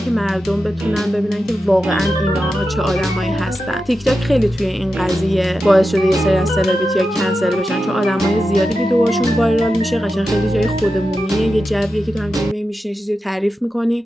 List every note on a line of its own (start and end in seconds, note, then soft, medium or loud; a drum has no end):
0.00 0.43 F2 medium
0.28 ride soft
0.45 0.95 E2 medium
0.45 ride medium
0.80 0.95 G3 medium
0.80 0.95 A#3 medium
0.80 0.96 E4 medium
0.80 ride soft
0.96 1.47 G2 loud
0.96 snare medium
0.96 hi-hat pedal medium
0.96 ride medium
1.31 ride medium
1.48 1.98 F2 medium
1.48 ride medium
1.83 1.98 F3 medium
1.83 1.98 C4 medium
1.83 1.99 D#4 medium
1.83 1.99 G#4 medium
1.83 ride soft
1.91 1.99 D5 medium
1.99 2.50 D#2 loud
1.99 snare medium
1.99 hi-hat pedal medium
1.99 ride medium
2.05 2.20 C5 medium
2.15 2.34 D5 loud
2.27 2.39 A#4 medium
2.34 2.50 D3 medium
2.34 2.50 A3 medium
2.34 2.50 C4 medium
2.34 2.50 F#4 medium
2.34 ride soft
2.42 2.51 C5 loud
2.51 3.01 D2 medium
2.51 2.70 B4 medium
2.51 ride medium
2.67 2.85 A4 medium
2.79 2.91 G#4 medium
2.87 snare medium
2.87 ride medium
2.96 3.03 G4 medium
3.03 3.53 A1 medium
3.03 snare medium
3.03 hi-hat pedal medium
3.03 ride medium
3.09 3.23 F#4 medium
3.22 3.39 E4 medium
3.32 3.43 D4 medium
3.38 ride soft
3.46 3.55 B3 medium
3.54 4.05 G1 medium
3.54 ride medium
3.60 3.75 C4 medium
3.71 3.82 F4 medium
3.91 ride soft
4.06 4.56 A#1 loud
4.06 4.38 F3 medium
4.06 4.39 A#3 medium
4.06 4.39 C#4 medium
4.06 snare medium
4.06 hi-hat pedal medium
4.06 ride medium
4.41 ride soft
4.58 5.08 C2 medium
4.58 ride medium
4.93 5.58 G3 medium
4.93 5.59 A#3 medium
4.93 5.59 E4 medium
4.93 ride soft
5.09 5.60 E2 loud
5.09 snare medium
5.09 hi-hat pedal medium
5.09 ride medium
5.44 ride soft
5.60 6.11 F2 medium
5.60 5.93 F3 medium
5.60 5.93 C4 medium
5.60 5.94 D#4 medium
5.60 5.94 G#4 medium
5.60 ride medium
5.95 6.13 G4 loud
5.95 ride soft
6.12 6.63 D#2 loud
6.12 6.45 F3 medium
6.12 6.45 C4 medium
6.12 6.46 D#4 medium
6.12 6.46 G#4 medium
6.12 6.48 G#4 medium
6.12 snare medium
6.12 hi-hat pedal medium
6.12 ride medium
6.47 6.65 B4 loud
6.47 ride soft
6.63 7.14 G2 medium
6.63 ride medium
6.68 7.01 C5 loud
6.99 7.16 G#4 medium
6.99 ride soft
7.15 7.49 G#2 medium
7.15 snare medium
7.15 hi-hat pedal medium
7.15 ride medium
7.20 7.52 A#4 loud
7.51 7.60 G#2 soft
7.51 7.68 G4 medium
7.51 ride medium
7.67 8.18 C3 medium
7.67 8.01 F3 medium
7.67 8.01 C4 medium
7.67 8.01 D#4 medium
7.67 8.01 G#4 medium
7.67 8.04 G#4 medium
7.67 ride medium
8.03 8.20 G4 loud
8.03 ride soft
8.20 8.70 F2 loud
8.20 8.72 F3 medium
8.20 8.72 C4 medium
8.20 8.72 D#4 medium
8.20 8.72 G#4 medium
8.20 snare medium
8.20 hi-hat pedal medium
8.20 ride medium
8.24 8.56 F4 medium
8.55 8.72 D#4 loud
8.55 snare soft
8.55 ride soft
8.71 9.22 G2 medium
8.71 ride medium
8.76 9.08 E4 medium
9.06 9.24 F4 loud
9.06 ride medium
9.23 9.56 E2 loud
9.23 snare medium
9.23 hi-hat pedal medium
9.23 ride medium
9.27 9.60 D4 medium
9.58 9.67 E2 soft
9.58 9.76 E4 medium
9.58 ride medium
9.74 10.24 F2 medium
9.74 ride medium
9.81 10.12 D#4 medium
10.09 ride soft
10.14 10.28 G3 medium
10.26 10.77 A#1 loud
10.26 11.07 F3 medium
10.26 11.07 G#3 medium
10.26 11.07 D#4 medium
10.26 11.07 G4 medium
10.26 snare medium
10.26 hi-hat pedal medium
10.26 ride medium
10.32 10.64 C4 medium
10.62 10.80 D#4 loud
10.62 ride soft
10.78 11.11 C2 medium
10.78 ride medium
10.84 11.15 D4 medium
11.13 11.22 C2 soft
11.13 11.26 G4 loud
11.13 ride medium
11.29 11.81 D2 medium
11.29 11.63 F3 medium
11.29 11.63 G#3 medium
11.29 11.63 D#4 medium
11.29 11.63 G4 medium
11.29 snare medium
11.29 hi-hat pedal medium
11.29 ride medium
11.65 ride medium
11.82 12.32 D#2 medium
11.82 ride medium
12.17 ride soft
12.33 12.51 C2 medium
12.33 12.51 D#3 medium
12.33 12.51 C#4 medium
12.33 12.51 G4 medium
12.33 12.51 C5 medium
12.33 snare medium
12.33 hi-hat pedal medium
12.33 ride medium